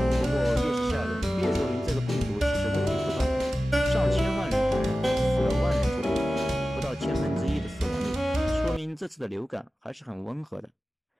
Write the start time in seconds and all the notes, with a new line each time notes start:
Already playing: B1 E3 A3 C4 D4 G4
0.11 snare, ride
0.23 C2 D4, ride
0.44 snare
0.56 D2 B3, hi-hat pedal, ride
0.77 ride
0.88 E2 A3, ride
1.22 F#2 G3, hi-hat pedal, ride
1.41 B3 E4 F#4 A4, ride
1.54 G2, ride
1.88 B2, hi-hat pedal, ride
2.07 E3 A3 D4 G4, snare
2.21 A2, ride
2.41 D4, muted upright bass stroke, kick, ride
2.53 G2, hi-hat pedal
2.73 D3 G3 C4 F#4, ride
2.87 E2 E4, ride
2.98 snare
3.09 snare
3.19 D2 C4, hi-hat pedal, ride
3.39 muted upright bass stroke, snare, ride
3.52 C2, ride
3.72 D4, kick
3.85 B1, hi-hat pedal, ride
4.05 G3 C4 F#4 B4
4.17 E1 E4, ride
4.50 G1 C4, hi-hat pedal, ride
4.71 E3 A3 D4 G4, ride
4.83 A1, ride
5.03 C4, snare
5.17 B1, hi-hat pedal, ride
5.36 E3 A3 D4 G4
5.49 C2 D4, ride
5.70 snare
5.82 D2 B3, hi-hat pedal, ride
6.03 G3 A#3 C#4 E4, ride
6.15 D#2, ride
6.36 snare
6.49 C#2, hi-hat pedal, ride
6.82 D#2, ride
7.01 G3 A#3 C#4 E4
7.14 G2, hi-hat pedal, mid tom
7.26 mid tom
7.36 mid tom
7.48 G#2, kick, crash
7.67 muted upright bass stroke
7.80 D#2 B3, hi-hat pedal, ride
7.91 snare
8.01 snare, ride
8.13 F2 C#4, ride
8.34 D#4, kick, ride
8.46 A#1, hi-hat pedal
8.67 B3, ride